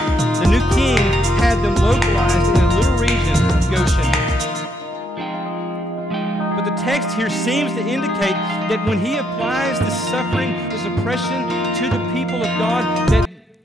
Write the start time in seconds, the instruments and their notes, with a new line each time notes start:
Already playing: clean electric guitar D#3 G#3 C4 F4, duduk D#4, guzheng D#4 F4 G#4 D#5 F5, analog synth pad F5 D#6
0.07 kick
0.19 guzheng F4, mid tom, cabasa
0.34 cabasa
0.44 fretless electric bass F1, duduk F4, analog synth pad A#4 D#6, kick, frame drum, cabasa
0.60 guzheng D#4
0.70 duduk G4, guzheng A#4, kick, cabasa
0.79 duduk F4
0.86 duduk G4, cabasa
0.95 clean electric guitar D#3 F3 A#3 D#4, guzheng F4, finger snap, mid tom, cabasa
0.99 clean electric guitar F4
1.13 guzheng A#5
1.23 duduk F4, guzheng F5, cabasa
1.38 kick, frame drum, cabasa
1.50 cabasa
1.76 fretless electric bass F1, guzheng F4, kick, mid tom, cabasa
1.89 clean electric guitar D#3 F3 A#3 D#4, frame drum, cabasa
1.94 clean electric guitar F4
2.02 finger snap, cabasa
2.18 guzheng D#4
2.29 guzheng A#4, cabasa
2.44 cabasa
2.55 fretless electric bass F1, guzheng F4, analog synth pad F6, kick, mid tom, frame drum, cabasa
2.70 guzheng A#5, cabasa
2.82 guzheng F5, kick, cabasa
2.98 cabasa
3.06 clean electric guitar D#3 F3 A#3 D#4 F4, finger snap, cabasa
3.24 cabasa
3.34 fretless electric bass F2, guzheng F4, mid tom, cabasa
3.49 kick, frame drum, cabasa
3.61 fretless electric bass C2, cabasa
3.76 guzheng D#4, cabasa
3.87 fretless electric bass F1, guzheng D#4, kick, cabasa
4.00 fretless electric bass C2, clean electric guitar D#3 F3 A#3 D#4 F4, cabasa
4.13 guzheng D#5, finger snap, mid tom, cabasa
4.28 guzheng D#4, kick, cabasa
4.40 guzheng F4, cabasa
4.55 guzheng F4, cabasa
4.66 analog synth pad G#3 F4 D#5
4.81 guzheng D#4
4.92 guzheng G#4
5.17 clean electric guitar F3 G#3 C4 D#4, guzheng F4
5.21 clean electric guitar G5
5.34 guzheng F5
5.45 guzheng D#5
5.98 guzheng F4
6.10 clean electric guitar F3 G#3 D#4 G5
6.39 guzheng D#4
6.51 guzheng G#4
6.77 analog synth pad D#4, guzheng F4
6.92 guzheng F5
7.04 guzheng D#5
7.28 clean electric guitar F3 G#3 C4 D#4 G4
7.56 guzheng F4
7.97 guzheng D#4
8.09 guzheng G#4
8.21 clean electric guitar F3 G#3 D#4
8.25 clean electric guitar G5
8.35 guzheng F4
8.49 guzheng F5
8.61 guzheng D#5
8.87 analog synth pad F3 A#3 F4, frame drum
9.13 guzheng F4
9.38 clean electric guitar F2 D#3 F3 A#3 D#4
9.42 clean electric guitar F4
9.55 guzheng D#4
9.65 guzheng A#4
9.81 frame drum
9.92 guzheng F4
10.07 guzheng A#5
10.18 guzheng F5
10.31 clean electric guitar F2 D#3 F3 A#3 D#4, frame drum
10.35 clean electric guitar F4
10.70 guzheng F4
10.97 frame drum
11.12 guzheng D#4
11.24 guzheng A#4
11.47 clean electric guitar F2 D#3 F3 A#3 D#4, guzheng F4
11.52 clean electric guitar F4
11.64 guzheng A#5
11.76 guzheng F5
11.91 frame drum
12.28 guzheng F5
12.41 clean electric guitar F2 D#3 F3 A#3 D#4, guzheng F4
12.45 clean electric guitar F4
12.56 duduk D#4
12.69 guzheng D#5
12.81 guzheng D#4
12.96 guzheng D#5
13.08 fretless electric bass F1, analog synth pad F4 F5, duduk F4, kick, mid tom, cabasa